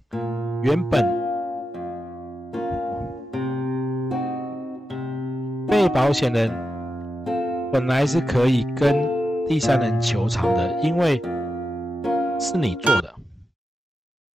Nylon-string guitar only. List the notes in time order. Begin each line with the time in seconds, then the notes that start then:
0.13 A#2
0.92 A#3 C#4 F4
1.74 F2
2.53 A#3 C#4 F4
3.33 C3
4.11 C4 D#4 F#4
4.90 C3
5.68 C4 D#4 F#4
6.47 F2
7.26 C4 F4 A4
8.05 C3
8.84 C4 F4 A4
9.63 A#2
10.43 C#4 F4 A#4
11.24 F2
12.04 C#4 F4 A#4
12.84 A#2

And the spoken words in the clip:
原本被保险人本来是可以跟第三人求偿的，因为是你做的，